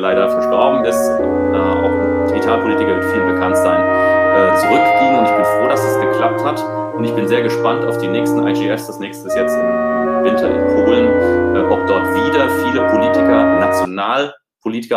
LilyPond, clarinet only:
\new Staff \with { instrumentName = "Clarinet" } { \time 6/8 \key ees \minor \tempo 4. = 52 ees''4 des''8 ces''4. | bes'4. ees''4. | f''4 ees''8 c''4 r8 | bes'2~ bes'8 r8 |
ees''4 des''8 b'4. | bes'4. ees''4. | }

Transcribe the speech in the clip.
leider verstorben ist, äh, auch Digitalpolitiker wird vielen bekannt sein, äh, zurückging. Und ich bin froh, dass das geklappt hat. Und ich bin sehr gespannt auf die nächsten IGFs. Das nächste ist jetzt im, im Winter in Polen, äh, ob dort wieder viele Politiker, Nationalpolitiker,